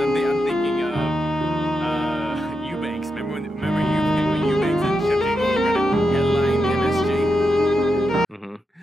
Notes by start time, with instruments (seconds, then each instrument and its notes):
Already playing: grand piano A#1 F3 C4 D4, viola G#4
0.07 grand piano C4
0.49 grand piano G#3, viola F4
0.95 grand piano D#2, viola D#4
1.41 grand piano F3
1.85 grand piano A#3
2.29 grand piano C#4
2.73 grand piano A#3
3.17 grand piano G#3
3.61 grand piano G#1, viola D#4
3.82 grand piano D#2
4.04 grand piano D#3
4.25 grand piano G3
4.43 grand piano C4, viola G#4
4.63 grand piano D#4, viola F4
4.82 grand piano A#1, viola G4
5.02 grand piano F2, viola G#4
5.21 grand piano G#3, viola A#4
5.39 grand piano A#3, viola C5
5.56 grand piano C4, viola A#4
5.75 grand piano D4, viola G4
5.92 grand piano F1 F2, viola G#4
6.10 grand piano C3
6.28 grand piano G3
6.47 grand piano A#3
6.64 grand piano C4, viola G4
6.83 grand piano D#4
7.02 grand piano G4, viola G#4
7.20 grand piano D#4
7.40 grand piano G4
7.59 grand piano D#4
7.77 grand piano C4
7.95 grand piano G3
8.11 grand piano A#1, viola A#4